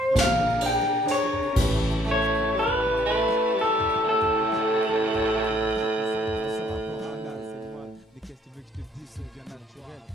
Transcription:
0, 0, Header, 1, 7, 480
1, 0, Start_track
1, 0, Tempo, 928793
1, 804, Tempo, 991736
1, 805, Time_signature, 12, 3, 24, 8
1, 4956, End_track
2, 0, Start_track
2, 0, Title_t, "Clean electric guitar"
2, 0, Program_c, 0, 27
2, 0, Note_on_c, 0, 72, 75
2, 88, Note_off_c, 0, 72, 0
2, 105, Note_on_c, 0, 77, 93
2, 319, Note_off_c, 0, 77, 0
2, 341, Note_on_c, 0, 79, 68
2, 561, Note_off_c, 0, 79, 0
2, 576, Note_on_c, 0, 73, 80
2, 808, Note_off_c, 0, 73, 0
2, 1074, Note_on_c, 0, 73, 87
2, 1292, Note_off_c, 0, 73, 0
2, 1306, Note_on_c, 0, 71, 84
2, 1528, Note_off_c, 0, 71, 0
2, 1554, Note_on_c, 0, 71, 94
2, 1772, Note_off_c, 0, 71, 0
2, 1800, Note_on_c, 0, 69, 77
2, 2015, Note_off_c, 0, 69, 0
2, 2030, Note_on_c, 0, 69, 90
2, 3920, Note_off_c, 0, 69, 0
2, 4956, End_track
3, 0, Start_track
3, 0, Title_t, "Tonewheel organ"
3, 0, Program_c, 1, 16
3, 93, Note_on_c, 1, 62, 59
3, 93, Note_on_c, 1, 68, 64
3, 96, Note_on_c, 1, 70, 61
3, 804, Note_off_c, 1, 62, 0
3, 804, Note_off_c, 1, 68, 0
3, 806, Note_off_c, 1, 70, 0
3, 811, Note_on_c, 1, 67, 61
3, 812, Note_on_c, 1, 73, 67
3, 817, Note_on_c, 1, 69, 61
3, 818, Note_on_c, 1, 64, 61
3, 2701, Note_off_c, 1, 67, 0
3, 2702, Note_off_c, 1, 73, 0
3, 2707, Note_off_c, 1, 69, 0
3, 2708, Note_off_c, 1, 64, 0
3, 4956, End_track
4, 0, Start_track
4, 0, Title_t, "Upright piano"
4, 0, Program_c, 2, 0
4, 71, Note_on_c, 2, 62, 48
4, 74, Note_on_c, 2, 68, 48
4, 80, Note_on_c, 2, 72, 54
4, 249, Note_off_c, 2, 62, 0
4, 250, Note_off_c, 2, 68, 0
4, 253, Note_off_c, 2, 72, 0
4, 316, Note_on_c, 2, 62, 48
4, 318, Note_on_c, 2, 68, 47
4, 321, Note_on_c, 2, 72, 53
4, 494, Note_off_c, 2, 62, 0
4, 496, Note_off_c, 2, 68, 0
4, 497, Note_off_c, 2, 72, 0
4, 546, Note_on_c, 2, 62, 50
4, 548, Note_on_c, 2, 68, 48
4, 554, Note_on_c, 2, 72, 57
4, 737, Note_off_c, 2, 62, 0
4, 738, Note_off_c, 2, 68, 0
4, 741, Note_off_c, 2, 72, 0
4, 789, Note_on_c, 2, 61, 61
4, 803, Note_on_c, 2, 67, 58
4, 814, Note_on_c, 2, 71, 67
4, 2680, Note_off_c, 2, 61, 0
4, 2693, Note_off_c, 2, 67, 0
4, 2704, Note_off_c, 2, 71, 0
4, 4956, End_track
5, 0, Start_track
5, 0, Title_t, "Tenor saxophone"
5, 0, Program_c, 3, 66
5, 1052, Note_on_c, 3, 57, 82
5, 1286, Note_on_c, 3, 55, 76
5, 1293, Note_off_c, 3, 57, 0
5, 1517, Note_off_c, 3, 55, 0
5, 1529, Note_on_c, 3, 57, 91
5, 1766, Note_on_c, 3, 55, 87
5, 1773, Note_off_c, 3, 57, 0
5, 1997, Note_off_c, 3, 55, 0
5, 2003, Note_on_c, 3, 45, 95
5, 3893, Note_off_c, 3, 45, 0
5, 4956, End_track
6, 0, Start_track
6, 0, Title_t, "Fingered electric bass"
6, 0, Program_c, 4, 33
6, 81, Note_on_c, 4, 46, 80
6, 785, Note_off_c, 4, 46, 0
6, 809, Note_on_c, 4, 33, 87
6, 2699, Note_off_c, 4, 33, 0
6, 4956, End_track
7, 0, Start_track
7, 0, Title_t, "Drums"
7, 82, Note_on_c, 9, 36, 85
7, 82, Note_on_c, 9, 51, 86
7, 95, Note_on_c, 9, 38, 115
7, 133, Note_off_c, 9, 36, 0
7, 134, Note_off_c, 9, 51, 0
7, 147, Note_off_c, 9, 38, 0
7, 314, Note_on_c, 9, 51, 67
7, 366, Note_off_c, 9, 51, 0
7, 558, Note_on_c, 9, 51, 61
7, 610, Note_off_c, 9, 51, 0
7, 807, Note_on_c, 9, 49, 82
7, 808, Note_on_c, 9, 36, 96
7, 855, Note_off_c, 9, 49, 0
7, 857, Note_off_c, 9, 36, 0
7, 4956, End_track
0, 0, End_of_file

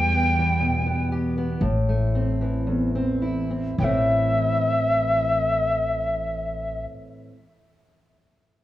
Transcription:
0, 0, Header, 1, 4, 480
1, 0, Start_track
1, 0, Key_signature, 0, "minor"
1, 0, Tempo, 970874
1, 799, Tempo, 1050788
1, 1279, Tempo, 1129944
1, 1758, Time_signature, 4, 2, 24, 8
1, 1759, Tempo, 1174168
1, 3738, End_track
2, 0, Start_track
2, 0, Title_t, "Tin whistle"
2, 0, Program_c, 0, 75
2, 0, Note_on_c, 0, 79, 80
2, 536, Note_off_c, 0, 79, 0
2, 1758, Note_on_c, 0, 79, 61
2, 1777, Note_on_c, 0, 76, 66
2, 1781, Note_off_c, 0, 79, 0
2, 3006, Note_off_c, 0, 76, 0
2, 3738, End_track
3, 0, Start_track
3, 0, Title_t, "Steel-string acoustic guitar"
3, 0, Program_c, 1, 25
3, 0, Note_on_c, 1, 40, 68
3, 0, Note_on_c, 1, 55, 55
3, 69, Note_on_c, 1, 59, 52
3, 190, Note_on_c, 1, 52, 51
3, 298, Note_on_c, 1, 47, 53
3, 421, Note_off_c, 1, 59, 0
3, 427, Note_on_c, 1, 59, 53
3, 554, Note_on_c, 1, 67, 54
3, 673, Note_off_c, 1, 59, 0
3, 680, Note_on_c, 1, 59, 51
3, 762, Note_off_c, 1, 47, 0
3, 767, Note_off_c, 1, 52, 0
3, 770, Note_off_c, 1, 67, 0
3, 794, Note_off_c, 1, 40, 0
3, 795, Note_off_c, 1, 55, 0
3, 795, Note_on_c, 1, 45, 62
3, 801, Note_off_c, 1, 59, 0
3, 923, Note_on_c, 1, 57, 51
3, 1042, Note_on_c, 1, 60, 50
3, 1162, Note_on_c, 1, 52, 53
3, 1277, Note_off_c, 1, 45, 0
3, 1279, Note_on_c, 1, 40, 60
3, 1395, Note_off_c, 1, 60, 0
3, 1400, Note_on_c, 1, 60, 53
3, 1514, Note_on_c, 1, 64, 54
3, 1630, Note_off_c, 1, 60, 0
3, 1635, Note_on_c, 1, 60, 46
3, 1728, Note_off_c, 1, 60, 0
3, 1731, Note_off_c, 1, 52, 0
3, 1732, Note_off_c, 1, 57, 0
3, 1754, Note_on_c, 1, 45, 55
3, 1759, Note_off_c, 1, 40, 0
3, 1762, Note_on_c, 1, 52, 55
3, 1770, Note_on_c, 1, 57, 47
3, 1778, Note_on_c, 1, 60, 52
3, 1781, Note_off_c, 1, 64, 0
3, 1786, Note_on_c, 1, 64, 43
3, 3185, Note_off_c, 1, 45, 0
3, 3193, Note_off_c, 1, 52, 0
3, 3200, Note_off_c, 1, 57, 0
3, 3209, Note_off_c, 1, 60, 0
3, 3216, Note_off_c, 1, 64, 0
3, 3738, End_track
4, 0, Start_track
4, 0, Title_t, "Upright bass"
4, 0, Program_c, 2, 32
4, 0, Note_on_c, 2, 40, 79
4, 775, Note_off_c, 2, 40, 0
4, 795, Note_on_c, 2, 33, 79
4, 1739, Note_off_c, 2, 33, 0
4, 1754, Note_on_c, 2, 33, 79
4, 3002, Note_off_c, 2, 33, 0
4, 3738, End_track
0, 0, End_of_file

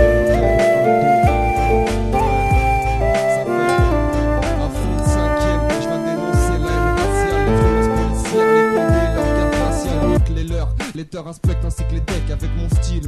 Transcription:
0, 0, Header, 1, 3, 480
1, 0, Start_track
1, 0, Key_signature, -1, "minor"
1, 0, Tempo, 857143
1, 1186, Time_signature, 3, 2, 24, 8
1, 1677, Tempo, 910470
1, 2637, Tempo, 882353
1, 4077, Tempo, 851064
1, 5605, End_track
2, 0, Start_track
2, 0, Title_t, "Flute"
2, 0, Program_c, 0, 73
2, 0, Note_on_c, 0, 74, 80
2, 192, Note_on_c, 0, 77, 53
2, 201, Note_off_c, 0, 74, 0
2, 227, Note_on_c, 0, 76, 74
2, 236, Note_off_c, 0, 77, 0
2, 472, Note_on_c, 0, 77, 76
2, 480, Note_off_c, 0, 76, 0
2, 710, Note_on_c, 0, 79, 73
2, 719, Note_off_c, 0, 77, 0
2, 1041, Note_off_c, 0, 79, 0
2, 1191, Note_on_c, 0, 79, 75
2, 1232, Note_on_c, 0, 81, 59
2, 1240, Note_off_c, 0, 79, 0
2, 1270, Note_on_c, 0, 79, 77
2, 1279, Note_off_c, 0, 81, 0
2, 1682, Note_on_c, 0, 76, 63
2, 1689, Note_off_c, 0, 79, 0
2, 1917, Note_off_c, 0, 76, 0
2, 1921, Note_on_c, 0, 65, 67
2, 2162, Note_on_c, 0, 62, 56
2, 2170, Note_off_c, 0, 65, 0
2, 2450, Note_on_c, 0, 64, 41
2, 2458, Note_off_c, 0, 62, 0
2, 2501, Note_on_c, 0, 62, 46
2, 2509, Note_off_c, 0, 64, 0
2, 2558, Note_on_c, 0, 60, 42
2, 2566, Note_off_c, 0, 62, 0
2, 2599, Note_on_c, 0, 62, 42
2, 2607, Note_off_c, 0, 60, 0
2, 2643, Note_off_c, 0, 62, 0
2, 2654, Note_on_c, 0, 62, 60
2, 3134, Note_on_c, 0, 64, 60
2, 3142, Note_off_c, 0, 62, 0
2, 3368, Note_on_c, 0, 65, 64
2, 3376, Note_off_c, 0, 64, 0
2, 3605, Note_off_c, 0, 65, 0
2, 3610, Note_on_c, 0, 65, 64
2, 3847, Note_on_c, 0, 67, 64
2, 3855, Note_off_c, 0, 65, 0
2, 4091, Note_on_c, 0, 69, 74
2, 4100, Note_off_c, 0, 67, 0
2, 4422, Note_off_c, 0, 69, 0
2, 4574, Note_on_c, 0, 69, 74
2, 4814, Note_on_c, 0, 64, 71
2, 4823, Note_off_c, 0, 69, 0
2, 5044, Note_on_c, 0, 62, 64
2, 5053, Note_off_c, 0, 64, 0
2, 5333, Note_on_c, 0, 64, 54
2, 5341, Note_off_c, 0, 62, 0
2, 5377, Note_on_c, 0, 62, 49
2, 5386, Note_off_c, 0, 64, 0
2, 5427, Note_on_c, 0, 60, 50
2, 5436, Note_off_c, 0, 62, 0
2, 5471, Note_on_c, 0, 62, 56
2, 5479, Note_off_c, 0, 60, 0
2, 5519, Note_off_c, 0, 62, 0
2, 5537, Note_on_c, 0, 62, 68
2, 5605, Note_off_c, 0, 62, 0
2, 5605, End_track
3, 0, Start_track
3, 0, Title_t, "Nylon-string guitar"
3, 0, Program_c, 1, 24
3, 0, Note_on_c, 1, 46, 66
3, 0, Note_on_c, 1, 57, 44
3, 0, Note_on_c, 1, 62, 53
3, 5, Note_off_c, 1, 57, 0
3, 5, Note_on_c, 1, 57, 47
3, 238, Note_on_c, 1, 55, 51
3, 470, Note_off_c, 1, 57, 0
3, 475, Note_on_c, 1, 57, 49
3, 709, Note_off_c, 1, 62, 0
3, 715, Note_on_c, 1, 62, 55
3, 945, Note_off_c, 1, 57, 0
3, 952, Note_on_c, 1, 57, 50
3, 1188, Note_off_c, 1, 46, 0
3, 1191, Note_off_c, 1, 62, 0
3, 1191, Note_on_c, 1, 48, 65
3, 1237, Note_off_c, 1, 57, 0
3, 1435, Note_on_c, 1, 60, 41
3, 1683, Note_off_c, 1, 55, 0
3, 1685, Note_on_c, 1, 55, 43
3, 1918, Note_off_c, 1, 60, 0
3, 1921, Note_on_c, 1, 58, 40
3, 2042, Note_off_c, 1, 58, 0
3, 2042, Note_on_c, 1, 60, 35
3, 2160, Note_on_c, 1, 64, 42
3, 2397, Note_off_c, 1, 60, 0
3, 2404, Note_on_c, 1, 60, 38
3, 2634, Note_on_c, 1, 38, 49
3, 2640, Note_off_c, 1, 48, 0
3, 2688, Note_off_c, 1, 60, 0
3, 2690, Note_off_c, 1, 55, 0
3, 2888, Note_on_c, 1, 62, 38
3, 2904, Note_off_c, 1, 64, 0
3, 3130, Note_on_c, 1, 57, 38
3, 3367, Note_off_c, 1, 62, 0
3, 3374, Note_on_c, 1, 62, 38
3, 3835, Note_off_c, 1, 62, 0
3, 3841, Note_on_c, 1, 62, 39
3, 4075, Note_off_c, 1, 38, 0
3, 4080, Note_on_c, 1, 45, 53
3, 4083, Note_on_c, 1, 64, 46
3, 4126, Note_off_c, 1, 62, 0
3, 4327, Note_on_c, 1, 60, 38
3, 4560, Note_off_c, 1, 57, 0
3, 4562, Note_on_c, 1, 57, 42
3, 4800, Note_off_c, 1, 60, 0
3, 4807, Note_on_c, 1, 60, 43
3, 5038, Note_off_c, 1, 64, 0
3, 5045, Note_on_c, 1, 64, 47
3, 5276, Note_off_c, 1, 60, 0
3, 5282, Note_on_c, 1, 60, 44
3, 5517, Note_off_c, 1, 45, 0
3, 5519, Note_on_c, 1, 46, 62
3, 5520, Note_off_c, 1, 64, 0
3, 5522, Note_on_c, 1, 62, 48
3, 5566, Note_off_c, 1, 60, 0
3, 5605, Note_off_c, 1, 46, 0
3, 5605, Note_off_c, 1, 57, 0
3, 5605, Note_off_c, 1, 62, 0
3, 5605, End_track
0, 0, End_of_file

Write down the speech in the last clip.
Ok. 1, 2, 1, ouais. Ça fait fond de cinquième, je viens dénoncer la haine raciale, les violences policières, les condés, leur garde glaciale, nique les leurs, les teurs inspectent ainsi que les decks avec mon style,